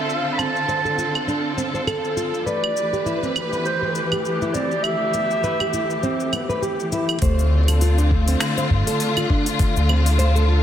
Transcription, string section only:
0.00 2.43 D3 medium
0.00 2.43 C4 medium
0.00 2.43 F4 medium
0.00 2.43 A4 medium
2.47 7.18 D2 medium
2.47 7.18 E3 medium
2.47 7.18 G4 medium
2.47 4.82 B4 medium
7.22 10.63 D3 medium
7.22 10.63 A3 medium
7.22 9.57 C4 medium
7.22 10.63 F4 medium

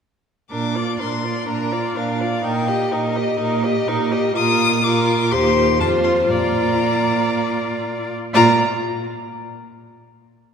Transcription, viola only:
0.51 0.77 D4 soft
0.75 1.01 F4 soft
0.99 1.25 D4 soft
1.24 1.47 F4 soft
1.47 1.73 D4 soft
1.72 1.97 F4 soft
1.96 2.22 D4 soft
2.20 2.44 F4 soft
2.44 2.70 D#4 soft
2.68 2.93 G4 soft
2.92 3.17 D#4 soft
3.16 3.39 G4 soft
3.40 3.65 D#4 soft
3.63 3.89 G4 soft
3.88 4.13 D#4 soft
4.12 4.35 G4 soft
4.36 4.81 F4 medium
4.83 5.33 F4 medium
5.31 5.82 G4 medium
5.80 6.30 F4 medium
6.30 8.10 F4 soft
8.34 8.62 F4 medium

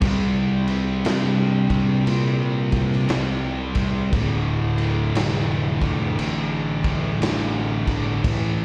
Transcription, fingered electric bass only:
0.02 1.01 C2 loud
1.05 2.04 G2 medium
2.07 3.06 A#2 medium
3.10 4.09 C2 medium
4.13 5.12 D1 loud
5.16 6.15 F1 loud
6.19 7.18 A1 medium
7.21 7.83 A1 medium
7.87 8.22 G1 medium
8.24 8.64 A1 loud

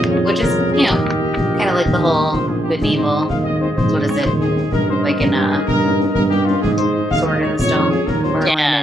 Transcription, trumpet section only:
0.09 0.16 C#5 medium
0.24 0.32 C5 medium
0.39 0.70 A#4 medium
0.72 0.88 G#4 medium
0.86 2.28 G4 medium
2.32 2.47 C5 medium
2.47 2.64 G#4 medium
2.63 2.71 G4 medium
2.79 2.87 G#4 medium
2.96 3.26 C5 medium
3.28 3.36 F5 medium
3.44 3.59 D#5 medium
3.60 3.68 C5 medium
3.75 4.05 C5 medium
4.09 4.24 C#5 medium
4.23 4.31 C5 medium
4.39 4.70 G#4 medium
4.72 4.87 A#4 medium
4.88 5.03 C5 medium
5.02 5.11 C#5 medium
5.11 5.20 C5 medium
5.19 5.26 A#4 medium
5.35 5.50 G4 medium
5.50 5.66 G#4 medium
5.66 5.99 A#4 loud
6.13 6.21 A#4 loud
6.30 6.46 G4 loud
6.44 6.62 F4 loud
6.61 6.69 G#4 loud
6.77 7.08 C5 medium
7.09 7.17 F5 loud
7.26 7.41 D#5 medium
7.42 7.49 C#5 loud
7.58 7.89 C#5 loud
7.90 8.05 G#4 medium
8.06 8.23 A#4 loud
8.22 8.37 C5 medium
8.39 8.51 A#4 medium

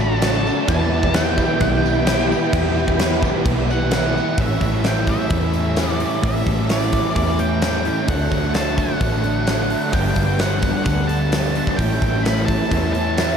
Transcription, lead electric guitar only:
0.01 0.67 A5 loud
0.69 1.15 A5 loud
1.16 1.61 G5 medium
1.62 3.88 G5 medium
3.71 4.41 F#5 loud
4.41 4.83 E5 medium
4.87 5.10 G5 medium
5.09 5.90 E5 loud
5.90 6.25 D5 loud
6.26 6.70 E5 loud
6.71 7.15 D5 medium
7.16 7.40 D5 medium
7.39 8.09 G5 loud
8.09 8.54 F#5 loud
8.55 8.78 A5 loud
8.79 9.97 F#5 loud
9.93 10.40 G5 loud
10.41 10.84 F#5 loud
10.85 11.09 F#5 loud
11.07 11.80 A5 loud
11.77 12.25 G5 loud
12.23 12.46 B5 loud
12.46 12.92 A5 loud
12.93 13.36 A5 loud

